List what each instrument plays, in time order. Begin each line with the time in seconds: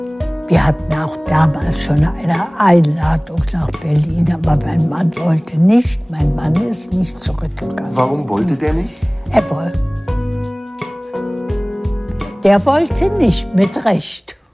Already playing: upright piano F#3 B3 A#4 B4
0.08 shaker
0.20 upright piano D#4 D#5, kick, closed hi-hat, shaker
0.43 shaker
0.55 kick, closed hi-hat, shaker
0.79 upright bass E1, shaker
0.90 upright piano D#4 D#5, cross-stick, closed hi-hat, shaker
1.14 shaker
1.26 upright bass F#1, upright piano C#4 C#5, shaker
1.49 shaker
1.62 upright bass G1, upright piano G3 A#3 C#4, kick, closed hi-hat, shaker
1.85 shaker
1.97 kick, closed hi-hat, shaker
2.20 shaker
2.32 cross-stick, closed hi-hat, shaker
2.56 shaker
2.68 shaker
2.91 shaker
3.03 kick, closed hi-hat, shaker
3.25 shaker
3.37 kick, closed hi-hat, shaker
3.61 upright bass G1, shaker
3.73 cross-stick, closed hi-hat, shaker
3.97 shaker
4.09 upright bass G#1, shaker
4.31 shaker
4.44 upright bass G#1, upright piano F#3 A#3 B3, kick, closed hi-hat, shaker
4.67 shaker
4.79 shaker
5.02 shaker
5.14 cross-stick, closed hi-hat, shaker
5.38 shaker
5.50 shaker
5.73 shaker
5.85 kick, closed hi-hat, shaker
6.08 shaker
6.20 upright piano F#3 A#3 B3, kick, closed hi-hat, shaker
6.44 upright bass E1, shaker
6.55 cross-stick, closed hi-hat, shaker
6.79 shaker
6.91 upright bass F#1, shaker
7.14 shaker
7.26 upright bass G1, kick, closed hi-hat, shaker
7.49 shaker
7.61 upright piano G3 A#3 C#4, shaker
7.84 shaker
7.96 cross-stick, closed hi-hat, shaker
8.20 shaker
8.32 shaker
8.55 shaker
8.67 kick, closed hi-hat, shaker
8.90 shaker
9.02 kick, closed hi-hat, shaker
9.26 upright bass G1, shaker
9.37 upright piano C#4 C#5, cross-stick, closed hi-hat, shaker
9.61 shaker
9.74 upright bass G#1, kick, shaker
9.96 shaker
10.08 upright bass G#1, upright piano B3 B4, kick, closed hi-hat, shaker
10.31 shaker
10.43 shaker
10.66 shaker
10.78 cross-stick, closed hi-hat, shaker
11.02 shaker
11.13 upright piano F#3 B3 A#4 B4, shaker
11.37 shaker
11.49 upright piano G#3 G#4, kick, closed hi-hat, shaker
11.72 shaker
11.84 kick, closed hi-hat, shaker
12.08 upright bass E1, shaker
12.20 cross-stick, closed hi-hat, shaker
12.44 shaker
12.56 upright bass F#1, shaker
12.78 shaker
12.90 upright bass G1, upright piano G3 A#3 C#4 A#4, kick, closed hi-hat, shaker
13.15 shaker
13.26 kick, closed hi-hat, shaker
13.50 shaker
13.61 cross-stick, closed hi-hat, shaker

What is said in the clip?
wir hatten auch damals schon eine Einladung nach Berlin, aber mein Mann wollte nicht, mein Mann ist nicht zurückgegangen. Warum wollte der nicht? Er wollte. Der wollte nicht, mit Recht.